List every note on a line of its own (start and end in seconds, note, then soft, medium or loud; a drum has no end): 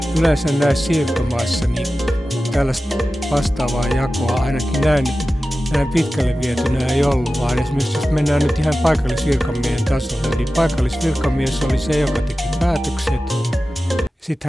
0.00 0.46 A#1 loud
0.00 5.93 G#3 medium
0.00 0.13 A#3 loud
0.00 0.13 C#4 medium
0.00 2.50 C#4 medium
0.00 2.54 C#4 medium
0.00 0.13 F4 medium
0.00 2.50 F4 medium
0.00 0.13 G#4 medium
0.00 0.13 C5 loud
0.00 3.46 C5 medium
0.00 2.54 G#5 medium
0.00 5.93 C6 medium
0.00 open hi-hat loud
0.00 shaker medium
0.16 0.59 A#3 medium
0.16 0.59 C#4 medium
0.16 0.59 F4 medium
0.16 0.59 G#4 medium
0.16 0.59 C5 medium
0.16 closed hi-hat medium
0.16 shaker soft
0.25 0.45 G5 loud
0.25 kick loud
0.25 cross-stick loud
0.25 shaker soft
0.48 0.68 A#2 loud
0.48 open hi-hat loud
0.48 shaker medium
0.62 1.04 A#3 medium
0.62 1.04 C#4 medium
0.62 1.04 F4 medium
0.62 1.04 G#4 medium
0.62 1.04 C5 loud
0.62 cross-stick medium
0.62 closed hi-hat medium
0.62 shaker soft
0.70 0.91 A#1 loud
0.70 0.87 C#5 loud
0.70 kick loud
0.70 shaker soft
0.85 closed hi-hat soft
0.93 1.55 F2 loud
0.93 open hi-hat loud
0.93 shaker medium
1.08 1.20 A#3 medium
1.08 1.20 C#4 medium
1.08 1.20 F4 medium
1.08 1.20 G#4 medium
1.08 1.20 C5 loud
1.08 1.20 C5 medium
1.08 closed hi-hat medium
1.08 shaker soft
1.16 kick loud
1.16 cross-stick loud
1.16 shaker soft
1.31 closed hi-hat medium
1.39 1.56 D#5 loud
1.39 open hi-hat loud
1.39 shaker medium
1.54 1.64 G#1 medium
1.54 cross-stick soft
1.54 closed hi-hat medium
1.54 shaker soft
1.62 2.29 A#1 loud
1.62 kick loud
1.62 shaker soft
1.76 1.88 C#5 medium
1.76 closed hi-hat medium
1.85 open hi-hat loud
1.85 shaker medium
1.99 2.07 A#3 medium
1.99 2.07 C#4 medium
1.99 2.07 F4 medium
1.99 2.07 G#4 medium
1.99 2.07 C5 loud
1.99 closed hi-hat medium
1.99 shaker soft
2.08 2.53 A#3 medium
2.08 2.53 C#4 medium
2.08 2.28 A#4 loud
2.08 2.53 C#5 medium
2.08 kick loud
2.08 cross-stick loud
2.08 shaker soft
2.31 2.52 A#2 loud
2.31 open hi-hat loud
2.31 shaker medium
2.45 closed hi-hat medium
2.45 shaker soft
2.53 2.74 F1 loud
2.53 7.42 D#4 medium
2.53 5.94 G4 medium
2.53 2.70 D#5 loud
2.53 kick loud
2.53 shaker soft
2.77 3.38 C2 loud
2.77 open hi-hat loud
2.77 shaker medium
2.89 6.63 G#3 medium
2.89 3.79 G#3 loud
2.89 3.79 D#4 medium
2.89 3.79 F4 medium
2.89 3.79 G4 medium
2.89 3.79 C5 loud
2.89 3.03 D5 medium
2.89 closed hi-hat medium
2.89 shaker soft
2.99 kick loud
2.99 cross-stick loud
2.99 shaker soft
3.14 5.97 G5 medium
3.14 closed hi-hat medium
3.22 3.39 F5 medium
3.22 open hi-hat loud
3.22 shaker medium
3.37 3.47 D#1 medium
3.37 closed hi-hat medium
3.37 shaker soft
3.45 4.12 F1 loud
3.45 kick loud
3.45 shaker soft
3.60 3.72 G#5 loud
3.60 closed hi-hat medium
3.68 open hi-hat loud
3.68 shaker medium
3.83 4.25 G#3 medium
3.83 4.25 D#4 medium
3.83 4.25 F4 medium
3.83 4.25 G4 medium
3.83 4.25 C5 medium
3.83 closed hi-hat medium
3.83 shaker soft
3.91 4.11 G#5 medium
3.91 kick loud
3.91 cross-stick loud
3.91 shaker soft
4.14 4.35 F2 loud
4.14 open hi-hat loud
4.14 shaker medium
4.28 4.71 G#3 medium
4.28 4.71 D#4 medium
4.28 4.71 F4 medium
4.28 4.71 G4 medium
4.28 4.71 C5 loud
4.28 cross-stick medium
4.28 closed hi-hat medium
4.28 shaker soft
4.37 4.58 F1 loud
4.37 4.53 F5 loud
4.37 kick loud
4.37 shaker soft
4.60 5.21 C2 loud
4.60 open hi-hat loud
4.60 shaker medium
4.74 4.86 G#3 medium
4.74 4.86 D#4 medium
4.74 4.86 F4 medium
4.74 4.86 G4 medium
4.74 4.86 C5 loud
4.74 4.86 D#5 medium
4.74 closed hi-hat medium
4.74 shaker soft
4.83 kick loud
4.83 cross-stick loud
4.83 shaker soft
4.97 closed hi-hat medium
5.06 5.22 G5 loud
5.06 open hi-hat loud
5.06 shaker medium
5.20 5.30 D#1 medium
5.20 cross-stick soft
5.20 closed hi-hat medium
5.20 shaker soft
5.28 5.95 F1 loud
5.28 kick loud
5.28 shaker soft
5.43 5.55 A#5 medium
5.43 closed hi-hat medium
5.51 open hi-hat loud
5.51 shaker medium
5.66 closed hi-hat medium
5.66 shaker soft
5.74 5.94 A#5 loud
5.74 kick loud
5.74 cross-stick loud
5.74 shaker soft
5.97 6.18 G#2 loud
5.97 6.08 B3 medium
5.97 9.83 B3 medium
5.97 9.87 B3 medium
5.97 6.08 D#4 medium
5.97 6.08 F#4 medium
5.97 9.83 F#4 medium
5.97 6.08 G#4 medium
5.97 13.26 A#4 loud
5.97 6.08 A#4 loud
5.97 open hi-hat loud
5.97 shaker medium
6.12 closed hi-hat medium
6.12 shaker soft
6.20 6.41 G#1 loud
6.20 6.36 D#5 loud
6.20 kick loud
6.20 shaker soft
6.43 7.05 D#2 loud
6.43 open hi-hat loud
6.43 shaker medium
6.57 7.46 B3 loud
6.57 7.46 D#4 medium
6.57 7.46 F#4 medium
6.57 7.46 G#4 medium
6.57 7.46 A#4 loud
6.57 6.69 C#5 medium
6.57 closed hi-hat medium
6.57 shaker soft
6.66 kick loud
6.66 cross-stick loud
6.66 shaker soft
6.80 closed hi-hat medium
6.87 10.86 A#4 medium
6.87 7.05 F5 loud
6.87 open hi-hat loud
6.87 shaker medium
7.03 7.13 F#1 medium
7.03 closed hi-hat medium
7.03 shaker soft
7.12 7.79 G#1 loud
7.12 kick loud
7.12 shaker soft
7.24 9.86 F#5 medium
7.24 7.38 G#5 medium
7.24 closed hi-hat medium
7.34 open hi-hat loud
7.34 shaker medium
7.49 7.91 B3 medium
7.49 7.91 D#4 medium
7.49 7.91 F#4 medium
7.49 7.91 G#4 medium
7.49 7.91 A#4 medium
7.49 closed hi-hat medium
7.49 shaker soft
7.57 7.77 G#5 loud
7.57 kick loud
7.57 cross-stick loud
7.57 shaker soft
7.80 8.01 G#2 loud
7.80 open hi-hat loud
7.80 shaker medium
7.95 8.37 B3 medium
7.95 8.37 D#4 medium
7.95 8.37 F#4 medium
7.95 8.37 G#4 medium
7.95 8.37 A#4 loud
7.95 cross-stick medium
7.95 closed hi-hat medium
7.95 shaker soft
8.03 8.24 G#1 loud
8.03 8.20 D#5 loud
8.03 kick loud
8.03 shaker soft
8.18 closed hi-hat soft
8.26 8.88 D#2 loud
8.26 open hi-hat loud
8.26 shaker medium
8.40 8.52 B3 medium
8.40 8.52 D#4 medium
8.40 8.52 F#4 medium
8.40 8.52 G#4 medium
8.40 8.52 A#4 medium
8.40 8.52 C#5 loud
8.40 closed hi-hat medium
8.40 shaker soft
8.49 kick loud
8.49 cross-stick loud
8.49 shaker soft
8.64 closed hi-hat medium
8.72 8.88 F5 medium
8.72 open hi-hat loud
8.72 shaker medium
8.86 9.19 F#1 medium
8.86 cross-stick soft
8.86 closed hi-hat medium
8.86 shaker soft
8.95 kick loud
8.95 shaker soft
9.09 9.21 C#5 medium
9.09 closed hi-hat medium
9.18 9.34 B1 medium
9.18 cross-stick medium
9.18 open hi-hat loud
9.18 shaker medium
9.32 9.75 G#1 medium
9.32 kick medium
9.32 closed hi-hat medium
9.32 shaker soft
9.41 9.61 A#4 loud
9.41 kick loud
9.41 cross-stick loud
9.41 shaker soft
9.55 closed hi-hat soft
9.63 9.75 B3 medium
9.63 9.75 D#4 medium
9.63 9.75 F#4 medium
9.63 9.75 G#4 medium
9.63 9.75 A#4 loud
9.63 open hi-hat loud
9.63 shaker medium
9.78 9.85 G#2 medium
9.78 closed hi-hat medium
9.78 shaker soft
9.86 10.07 C2 loud
9.86 14.07 D#3 medium
9.86 13.27 G4 medium
9.86 10.03 C5 loud
9.86 13.27 D5 medium
9.86 kick loud
9.86 shaker soft
10.09 10.71 G1 loud
10.09 open hi-hat loud
10.09 shaker medium
10.24 11.12 A#3 loud
10.24 11.12 D4 medium
10.24 11.12 D#4 medium
10.24 11.12 G4 medium
10.24 10.36 A#4 medium
10.24 11.12 C5 loud
10.24 closed hi-hat medium
10.24 shaker soft
10.29 13.30 D5 loud
10.29 kick loud
10.29 cross-stick loud
10.29 shaker soft
10.47 closed hi-hat medium
10.55 10.72 D5 medium
10.55 open hi-hat loud
10.55 shaker medium
10.70 10.80 A#1 medium
10.70 closed hi-hat medium
10.70 shaker soft
10.78 11.45 C2 loud
10.78 14.07 A#5 medium
10.78 kick loud
10.78 shaker soft
10.93 11.04 F5 medium
10.93 closed hi-hat medium
11.01 open hi-hat loud
11.01 shaker medium
11.15 11.58 A#3 medium
11.15 11.58 D4 medium
11.15 11.58 D#4 medium
11.15 11.58 G4 medium
11.15 11.58 C5 medium
11.15 closed hi-hat medium
11.15 shaker soft
11.24 11.44 F5 loud
11.24 kick loud
11.24 cross-stick loud
11.24 shaker soft
11.47 11.68 G1 loud
11.47 open hi-hat loud
11.47 shaker medium
11.61 12.04 A#3 loud
11.61 12.04 D4 medium
11.61 12.04 D#4 medium
11.61 12.04 G4 medium
11.61 12.04 C5 loud
11.61 cross-stick medium
11.61 closed hi-hat medium
11.61 shaker soft
11.70 11.90 C2 loud
11.70 11.86 D#5 loud
11.70 kick loud
11.70 shaker soft
11.93 12.55 G1 loud
11.93 open hi-hat loud
11.93 shaker medium
12.07 12.19 A#3 medium
12.07 12.19 D4 medium
12.07 12.19 D#4 medium
12.07 12.19 G4 medium
12.07 12.19 C5 loud
12.07 12.19 D5 medium
12.07 closed hi-hat medium
12.07 shaker soft
12.15 kick loud
12.15 cross-stick loud
12.15 shaker soft
12.30 closed hi-hat soft
12.38 12.55 F5 medium
12.38 open hi-hat loud
12.38 shaker medium
12.53 12.63 A#1 medium
12.53 cross-stick soft
12.53 closed hi-hat medium
12.53 shaker soft
12.61 13.28 C2 loud
12.61 kick loud
12.61 shaker soft
12.76 12.87 G5 medium
12.76 closed hi-hat medium
12.84 open hi-hat loud
12.84 shaker medium
12.99 closed hi-hat medium
12.99 shaker soft
13.07 13.27 G#5 loud
13.07 kick loud
13.07 cross-stick loud
13.07 shaker soft
13.30 13.51 A#2 loud
13.30 13.41 A#3 medium
13.30 14.07 C#4 medium
13.30 13.41 C#4 medium
13.30 14.07 C#4 medium
13.30 13.41 F4 medium
13.30 14.07 F4 medium
13.30 13.41 G#4 medium
13.30 14.07 G#4 medium
13.30 13.41 C5 loud
13.30 14.07 C6 medium
13.30 open hi-hat loud
13.30 shaker medium
13.45 closed hi-hat medium
13.45 shaker soft
13.53 13.74 A#1 loud
13.53 13.69 C#5 loud
13.53 kick loud
13.53 shaker soft
13.75 14.07 F2 loud
13.75 14.07 G#5 medium
13.75 open hi-hat loud
13.75 shaker medium
13.90 14.07 A#3 loud
13.90 14.07 C#4 medium
13.90 14.07 F4 medium
13.90 14.07 G#4 medium
13.90 14.07 C5 loud
13.90 14.02 C5 loud
13.90 closed hi-hat medium
13.90 shaker soft
13.99 kick loud
13.99 cross-stick loud
13.99 shaker soft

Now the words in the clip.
yleensä näissä siirtomaissa niin tällaista vastaavaa jakoa ainakin näin, näin pitkälle vietynä ei ollut, vaan esimerkiksi jos mennään nyt ihan paikallisvirkamiehen tasolle, niin paikallisvirkamies oli se, joka teki päätökset. Sitten